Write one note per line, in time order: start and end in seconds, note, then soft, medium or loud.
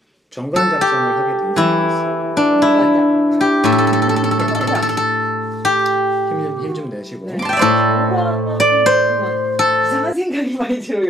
0.56 2.75 A4 medium
0.81 3.17 G4 medium
1.56 4.66 E3 soft
1.56 2.62 E4 medium
2.37 5.17 D4 medium
2.62 5.23 E4 medium
3.41 5.64 G4 medium
3.64 6.63 A2 soft
3.64 3.72 A4 medium
3.72 3.78 A4 soft
3.78 3.87 A4 soft
3.87 3.92 A4 soft
3.93 4.01 A4 soft
4.02 4.09 A4 soft
4.09 4.16 A4 soft
4.16 4.23 A4 soft
4.24 4.31 A4 soft
4.31 4.39 A4 soft
4.39 4.48 A4 soft
4.48 4.54 A4 soft
4.55 4.60 A4 soft
4.61 4.67 A4 soft
4.67 4.74 A4 soft
4.75 4.82 A4 soft
4.82 4.88 A4 soft
4.89 4.97 A4 soft
4.97 7.17 A4 soft
5.65 6.61 G4 medium
6.61 6.77 F#4 medium
6.77 6.93 F4 medium
6.93 8.00 E4 medium
7.39 8.73 C6 soft
7.39 8.61 D6 soft
7.45 9.04 G5 soft
7.45 8.90 A5 soft
7.53 8.59 D5 soft
7.53 9.25 E5 soft
7.59 10.13 A2 soft
7.59 9.59 A4 medium
7.59 8.86 C5 soft
8.60 10.13 D5 medium
8.86 10.13 C5 medium
9.59 10.13 A4 medium